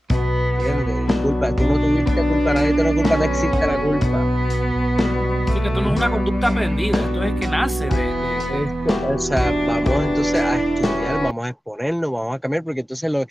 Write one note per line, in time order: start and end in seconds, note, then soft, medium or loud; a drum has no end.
0.10 0.80 B1 medium
0.10 4.00 B2 medium
0.10 3.99 B2 medium
0.10 1.05 B3 loud
0.10 kick loud
0.10 closed hi-hat medium
0.59 2.06 B3 medium
0.59 closed hi-hat medium
0.84 1.54 B1 medium
1.08 2.04 F#3 soft
1.08 2.04 B3 soft
1.08 2.04 D4 medium
1.08 3.05 F#4 medium
1.08 snare loud
1.08 closed hi-hat medium
1.58 2.04 B1 loud
1.58 2.04 D4 loud
1.58 kick medium
1.58 closed hi-hat medium
2.06 3.50 B1 loud
2.06 3.02 F#3 soft
2.06 3.04 B3 medium
2.06 3.02 B3 soft
2.06 3.02 D4 soft
2.06 3.06 D4 loud
2.06 kick medium
2.06 closed hi-hat medium
2.56 6.06 D4 medium
2.56 closed hi-hat medium
3.04 3.99 D3 medium
3.04 3.99 F#3 soft
3.04 3.99 B3 soft
3.04 4.50 B3 medium
3.04 4.04 C#4 medium
3.04 3.53 F#4 medium
3.04 snare loud
3.04 closed hi-hat medium
3.53 3.99 F#1 medium
3.53 4.99 F#4 medium
3.53 kick medium
3.53 closed hi-hat medium
4.01 4.71 B1 loud
4.01 7.87 B2 medium
4.01 7.91 B2 medium
4.01 5.50 B3 medium
4.01 kick medium
4.01 closed hi-hat medium
4.50 5.96 B3 medium
4.50 closed hi-hat medium
4.75 5.44 B1 loud
4.98 5.93 G3 soft
4.98 5.94 B3 soft
4.98 5.94 F#4 medium
4.98 6.95 F#4 medium
4.98 snare loud
4.98 closed hi-hat medium
5.47 5.93 B1 loud
5.47 5.98 A3 medium
5.47 kick medium
5.47 closed hi-hat medium
5.96 7.38 B1 loud
5.96 6.91 G3 soft
5.96 7.43 G3 medium
5.96 6.91 B3 soft
5.96 6.93 B3 medium
5.96 6.91 F#4 soft
5.96 closed hi-hat medium
6.45 6.93 D4 medium
6.45 closed hi-hat medium
6.93 7.88 G3 soft
6.93 7.88 B3 soft
6.93 8.40 B3 medium
6.93 8.02 D4 medium
6.93 7.88 F#4 medium
6.93 7.41 F#4 medium
6.93 snare loud
6.93 closed hi-hat medium
7.42 7.88 B1 medium
7.42 8.88 F#4 medium
7.42 closed hi-hat medium
7.89 8.61 E1 loud
7.89 11.31 E3 medium
7.89 8.85 B3 loud
7.89 kick loud
7.89 closed hi-hat medium
8.40 9.85 B3 medium
8.40 closed hi-hat medium
8.64 9.33 E1 loud
8.88 9.83 E4 soft
8.88 9.83 F#4 soft
8.88 10.85 F#4 medium
8.88 9.84 G4 medium
8.88 snare loud
8.88 closed hi-hat medium
9.37 9.83 E1 medium
9.37 9.84 D4 loud
9.37 kick medium
9.37 closed hi-hat medium
9.85 11.29 E1 loud
9.85 10.84 B3 medium
9.85 10.81 D4 loud
9.85 10.81 E4 soft
9.85 10.81 F#4 soft
9.85 10.81 G4 soft
9.85 kick medium
9.85 closed hi-hat medium
10.35 10.83 E4 medium
10.35 closed hi-hat medium
10.83 11.31 B3 medium
10.83 11.31 C#4 loud
10.83 11.31 E4 soft
10.83 11.31 E4 medium
10.83 11.31 F#4 soft
10.83 11.31 F#4 medium
10.83 11.31 G4 soft
10.83 snare loud
10.83 closed hi-hat medium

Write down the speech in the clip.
¿entiendes? Disculpa, tú no tuviste culpa, nadie tiene culpa, no existe la culpa. Sí, que esto no es una conducta aprendida, esto es que nace de... de, de... O sea, vamos entonces a estudiar, vamos a exponernos, vamos a cambiar, porque entonces